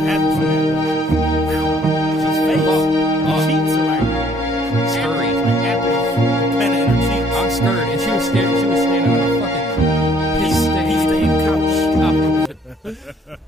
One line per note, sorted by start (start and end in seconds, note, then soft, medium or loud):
0.00 0.28 D#3 soft
0.00 0.94 G3 soft
0.00 0.94 D#4 soft
0.00 0.37 D#4 soft
0.00 0.38 A#4 soft
0.00 0.37 G5 soft
0.38 0.99 D#3 soft
0.38 0.73 D#4 soft
0.38 0.74 A#4 soft
0.38 0.73 G5 soft
0.74 1.10 D#4 soft
0.74 1.09 A#4 soft
0.74 1.09 G5 soft
1.10 1.72 D#2 soft
1.10 1.72 D#3 soft
1.10 3.96 G3 soft
1.10 1.46 D#4 soft
1.10 3.97 D#4 soft
1.10 1.46 A#4 soft
1.10 1.45 G5 soft
1.46 1.82 D#4 soft
1.46 1.81 A#4 soft
1.46 1.81 G5 soft
1.82 2.44 D#3 soft
1.82 2.18 D#4 soft
1.82 2.18 A#4 soft
1.82 2.17 G5 soft
2.18 2.53 D#4 soft
2.18 2.55 A#4 soft
2.18 2.52 G5 soft
2.53 3.17 D#3 soft
2.53 2.90 D#4 soft
2.53 2.90 A#4 soft
2.53 2.89 G5 soft
2.90 3.26 D#4 soft
2.90 3.27 A#4 soft
2.90 3.24 G5 soft
3.25 3.89 D#3 soft
3.25 3.63 D#4 soft
3.25 3.63 A#4 soft
3.25 3.62 G5 soft
3.63 3.99 D#4 soft
3.63 4.00 A#4 soft
3.63 3.99 G5 soft
4.00 4.61 A#1 soft
4.00 4.62 A#2 medium
4.00 6.86 F3 soft
4.00 4.35 C#4 soft
4.00 6.85 C#4 soft
4.00 4.36 A#4 soft
4.00 4.36 F5 soft
4.37 4.71 C#4 soft
4.37 4.70 A#4 soft
4.37 4.72 F5 soft
4.72 5.34 A#2 soft
4.72 5.06 C#4 soft
4.72 5.06 A#4 soft
4.72 5.08 F5 soft
5.08 5.44 C#4 soft
5.08 5.43 A#4 soft
5.08 5.43 F5 soft
5.44 6.06 A#2 medium
5.44 5.80 C#4 soft
5.44 5.78 A#4 soft
5.44 5.80 F5 soft
5.79 6.16 C#4 soft
5.79 6.14 A#4 soft
5.79 6.17 F5 soft
6.15 6.79 A#2 medium
6.15 6.52 C#4 soft
6.15 6.51 A#4 soft
6.15 6.52 F5 soft
6.52 6.88 C#4 soft
6.52 6.87 A#4 soft
6.52 6.88 F5 soft
6.88 7.51 A#1 medium
6.88 7.51 A#2 medium
6.88 9.61 F3 medium
6.88 7.25 C#4 soft
6.88 9.61 C#4 medium
6.88 7.24 A#4 soft
6.88 7.24 F5 soft
7.25 7.60 C#4 soft
7.25 7.60 A#4 soft
7.25 7.60 F5 soft
7.61 8.23 A#2 medium
7.61 7.97 C#4 soft
7.61 7.95 A#4 soft
7.61 7.96 F5 soft
7.96 8.33 C#4 soft
7.96 8.31 A#4 soft
7.96 8.32 F5 soft
8.32 8.95 A#2 soft
8.32 8.69 C#4 soft
8.32 8.68 A#4 soft
8.32 8.68 F5 soft
8.69 9.04 C#4 soft
8.69 9.05 A#4 soft
8.69 9.05 F5 soft
9.05 9.67 A#2 medium
9.05 9.41 C#4 soft
9.05 9.41 A#4 soft
9.05 9.41 F5 soft
9.42 9.78 C#4 soft
9.42 9.76 A#4 soft
9.42 9.78 F5 soft
9.77 10.39 D#2 medium
9.77 10.40 D#2 soft
9.77 12.46 G3 soft
9.77 12.46 D#4 medium
9.77 10.14 D#4 soft
9.77 10.12 A#4 soft
9.77 10.14 G5 soft
10.14 10.50 D#4 soft
10.14 10.47 A#4 soft
10.14 10.50 G5 soft
10.48 11.12 D#2 medium
10.48 10.86 D#4 soft
10.48 10.85 A#4 soft
10.48 10.86 G5 soft
10.86 11.22 D#4 soft
10.86 11.22 A#4 soft
10.86 11.22 G5 soft
11.23 11.84 D#2 medium
11.23 11.58 D#4 soft
11.23 11.58 A#4 soft
11.23 11.59 G5 soft
11.59 11.95 D#4 soft
11.59 11.94 A#4 soft
11.59 11.95 G5 soft
11.95 12.46 D#2 soft
11.95 12.31 D#4 soft
11.95 12.30 A#4 soft
11.95 12.30 G5 soft
12.31 12.46 D#4 soft
12.31 12.46 A#4 soft
12.31 12.46 G5 soft